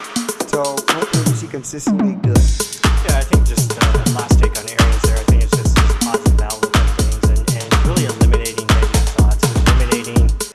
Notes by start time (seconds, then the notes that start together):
0.04 closed hi-hat, cabasa
0.16 open hi-hat, high conga
0.29 cross-stick, closed hi-hat, cabasa
0.40 kick, closed hi-hat, cabasa
0.53 cross-stick, closed hi-hat, cabasa
0.65 open hi-hat
0.77 cross-stick, closed hi-hat, cabasa
0.89 kick, clap, closed hi-hat, cabasa
1.02 cross-stick, closed hi-hat, cabasa
1.13 mid tom, open hi-hat
1.26 closed hi-hat, mid tom, cabasa
1.87 high tom
1.99 high tom
2.24 mid tom
2.36 kick, closed hi-hat, crash, cabasa
2.48 closed hi-hat
2.60 cross-stick, closed hi-hat, open hi-hat, cabasa
2.73 closed hi-hat, cabasa
2.84 kick, cross-stick, snare, clap, closed hi-hat, cabasa
2.97 snare, cabasa
3.09 kick, cross-stick, closed hi-hat, open hi-hat, cabasa
3.21 closed hi-hat, cabasa
3.33 kick, cross-stick, closed hi-hat, cabasa
3.46 closed hi-hat, cabasa
3.57 closed hi-hat, mid tom, open hi-hat, cabasa
3.70 cross-stick, snare, closed hi-hat, cabasa
3.82 kick, snare, clap, closed hi-hat, cabasa
3.94 cross-stick, closed hi-hat, mid tom, cabasa
4.06 closed hi-hat, mid tom, open hi-hat, high conga, cabasa
4.19 cross-stick, snare, closed hi-hat, cabasa
4.31 kick, closed hi-hat, cabasa
4.43 cross-stick, closed hi-hat
4.55 closed hi-hat, open hi-hat, cabasa
4.68 closed hi-hat, cabasa
4.79 kick, cross-stick, snare, clap, closed hi-hat, cabasa
4.92 snare, closed hi-hat, cabasa
5.04 kick, cross-stick, closed hi-hat, open hi-hat, cabasa
5.16 snare, closed hi-hat, cabasa
5.28 kick, cross-stick, closed hi-hat, cabasa
5.41 closed hi-hat, cabasa
5.53 cross-stick, mid tom, open hi-hat, cabasa
5.65 kick, closed hi-hat, cabasa
5.77 kick, snare, clap, closed hi-hat, cabasa
5.90 cross-stick, closed hi-hat, cabasa
6.01 closed hi-hat, open hi-hat, high conga, cabasa
6.14 cross-stick, closed hi-hat, cabasa
6.26 kick, closed hi-hat, cabasa
6.38 cross-stick, closed hi-hat
6.50 closed hi-hat, open hi-hat, cabasa
6.63 cross-stick, closed hi-hat, cabasa
6.74 kick, snare, clap, closed hi-hat, cabasa
6.87 snare, cabasa
6.99 kick, cross-stick, closed hi-hat, open hi-hat, cabasa
7.12 closed hi-hat, cabasa
7.23 kick, cross-stick, closed hi-hat, cabasa
7.36 closed hi-hat, cabasa
7.48 cross-stick, closed hi-hat, mid tom, open hi-hat, cabasa
7.60 snare, closed hi-hat, cabasa
7.72 kick, cross-stick, snare, clap, closed hi-hat, cabasa
7.85 closed hi-hat, mid tom, cabasa
7.96 closed hi-hat, mid tom, open hi-hat, high conga, cabasa
8.09 cross-stick, snare, closed hi-hat, cabasa
8.21 kick, closed hi-hat, cabasa
8.34 cross-stick, closed hi-hat
8.45 closed hi-hat, open hi-hat, cabasa
8.58 cross-stick, closed hi-hat, cabasa
8.70 kick, snare, clap, closed hi-hat, cabasa
8.82 cross-stick, snare, closed hi-hat, cabasa
8.94 kick, snare, closed hi-hat, open hi-hat, cabasa
9.07 snare, closed hi-hat, cabasa
9.18 kick, cross-stick, closed hi-hat, cabasa
9.31 closed hi-hat, cabasa
9.43 cross-stick, snare, closed hi-hat, mid tom, open hi-hat, cabasa
9.55 kick, snare, closed hi-hat, cabasa
9.67 kick, cross-stick, clap, closed hi-hat, cabasa
9.80 closed hi-hat, cabasa
9.92 cross-stick, closed hi-hat, open hi-hat, high conga, cabasa
10.04 closed hi-hat, cabasa
10.16 kick, closed hi-hat, cabasa
10.29 closed hi-hat
10.40 cross-stick, closed hi-hat, open hi-hat, cabasa